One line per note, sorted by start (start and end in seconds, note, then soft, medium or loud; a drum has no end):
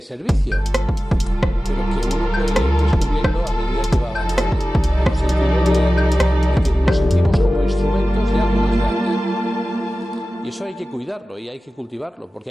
0.29 0.87 G1 loud
0.29 3.93 G3 medium
0.29 kick loud
0.29 closed hi-hat medium
0.52 claves medium
0.56 5.07 F4 medium
0.56 7.34 A4 medium
0.66 closed hi-hat medium
0.74 cross-stick loud
0.74 closed hi-hat medium
0.89 kick medium
0.97 closed hi-hat soft
1.11 2.58 D1 medium
1.11 kick medium
1.20 closed hi-hat medium
1.43 kick loud
1.43 cross-stick loud
1.48 3.93 A#4 medium
1.66 closed hi-hat medium
2.03 closed hi-hat medium
2.11 closed hi-hat medium
2.34 claves medium
2.48 closed hi-hat medium
2.56 2.92 D2 loud
2.56 cross-stick loud
2.56 closed hi-hat medium
2.79 closed hi-hat soft
2.93 3.91 D1 medium
2.93 kick loud
3.01 closed hi-hat medium
3.24 kick loud
3.24 cross-stick loud
3.24 claves soft
3.47 closed hi-hat medium
3.84 closed hi-hat medium
3.92 4.50 F1 loud
3.92 7.33 F3 medium
3.92 kick loud
3.92 closed hi-hat medium
4.15 claves medium
4.22 7.34 D#4 medium
4.29 7.34 G4 medium
4.29 closed hi-hat medium
4.38 7.34 D5 medium
4.38 cross-stick loud
4.38 closed hi-hat medium
4.52 kick medium
4.61 closed hi-hat soft
4.75 6.19 C2 medium
4.75 kick loud
4.84 closed hi-hat medium
5.06 kick loud
5.06 cross-stick loud
5.29 closed hi-hat medium
5.62 6.85 F3 medium
5.62 6.86 D#4 medium
5.62 6.87 G4 medium
5.62 closed hi-hat medium
5.68 6.88 A4 medium
5.68 6.89 D5 medium
5.75 closed hi-hat medium
5.97 claves medium
6.12 closed hi-hat medium
6.20 6.55 C2 loud
6.20 cross-stick loud
6.20 closed hi-hat medium
6.43 closed hi-hat soft
6.57 7.11 C2 medium
6.57 kick loud
6.65 closed hi-hat medium
6.86 6.97 F3 medium
6.86 6.99 D#4 medium
6.86 7.00 G4 medium
6.86 7.01 A4 medium
6.86 7.01 D5 medium
6.86 kick loud
6.86 cross-stick loud
6.86 claves soft
6.99 7.32 F3 medium
6.99 7.33 D#4 medium
7.03 7.34 G4 medium
7.03 7.35 A4 medium
7.03 7.36 D5 medium
7.11 7.33 F2 loud
7.11 closed hi-hat medium
7.25 10.40 G3 medium
7.25 kick medium
7.32 8.89 G1 medium
7.32 10.46 G3 medium
7.32 10.44 F4 medium
7.32 kick loud
7.36 10.48 A4 medium
7.36 10.52 A#4 medium
7.42 10.54 F4 medium
7.74 10.86 A5 medium
7.78 10.90 A#3 medium